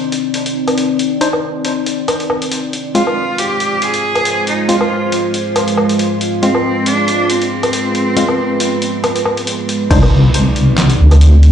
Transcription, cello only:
2.95 F4
3.39 G4
3.82 G#4
4.48 D#4
4.69 F4
6.43 C4
6.87 D4
7.30 C4

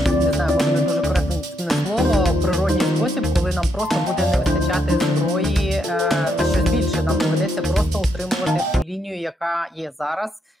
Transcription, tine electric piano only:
0.05 C4 E4 F4 D5
0.48 C4 E4 F4 D5
1.97 G3 D#4 F4 B4
2.05 C5
2.68 G3 D#4 F4 C5
3.79 A5 C6
3.91 F5 A5
4.07 D#5 G5
4.19 D5 F5
4.35 C5 D#5
4.46 F3 D4 E4 C5
4.89 F3 D4 E4 C5
5.84 F4 A4
6.00 A4 C5
6.12 C5 E5
6.27 D5
6.39 G3 D#4 F4 C5
7.09 G3 D#4 F4 C5
8.47 F5 A5
8.59 D#5 G5
8.75 C5 D#5

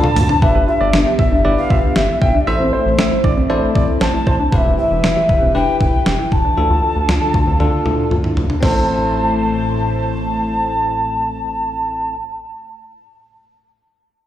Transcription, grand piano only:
0.55 B4
0.81 D5
1.19 E5
1.45 D5
1.70 E5
2.22 G5
2.47 E5
2.73 C5
2.99 E5
3.24 D5
3.50 C5
3.76 D5
4.01 C5
4.27 C5
8.63 C5

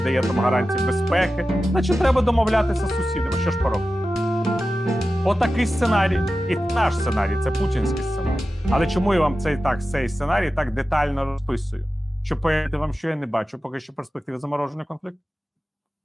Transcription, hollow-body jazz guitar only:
0.36 G3 A#3 F4 A4
1.49 F3 G#3 D4
4.45 G3 A#3 F4 A4
4.86 G3 A#3 F4 A4
5.44 D#3 A#3 C#4 G4
7.82 D3 A3 C4 G4
8.26 D3 A3 C4 G4
8.65 G3
8.69 A#3
8.73 F4 A4

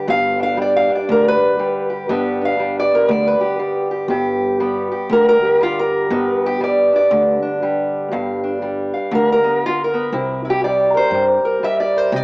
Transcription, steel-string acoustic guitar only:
Already playing: G3
0.07 G2 F5
0.40 D4 F5
0.57 G3
0.62 D5
0.76 F5
0.89 D4
0.95 D5
1.09 D3 A#4
1.28 B4
1.59 G3
1.90 G4
2.09 G2 G3 B3 D4 G4
2.41 D4 F5
2.59 G3
2.80 D5
2.91 B3 A#4
3.08 D3 D5
3.28 B4
3.41 G4
3.59 G3
3.91 G4
4.10 G2 G4
4.60 G3 B3
4.92 G4
5.11 D3 A#4
5.29 A#4
5.44 G4
5.61 G3 F4
5.79 A#4
6.11 G2 B3
6.46 G4
6.61 G3 D5
6.93 D4 D5
7.11 D3
7.42 D4
7.62 G3
8.12 G2 F5
8.44 D4
8.62 G3
8.94 F5
9.11 D3 A#4
9.32 A#4
9.44 B3
9.66 F4
9.84 A#4
9.94 B3
10.13 C3 E4
10.45 E4
10.50 G4
10.64 G3 D5
10.94 A#4 C5
11.14 G3
11.45 A#4
11.63 G3 E5
11.80 D5
11.96 A#4 C5
12.13 C3 D5

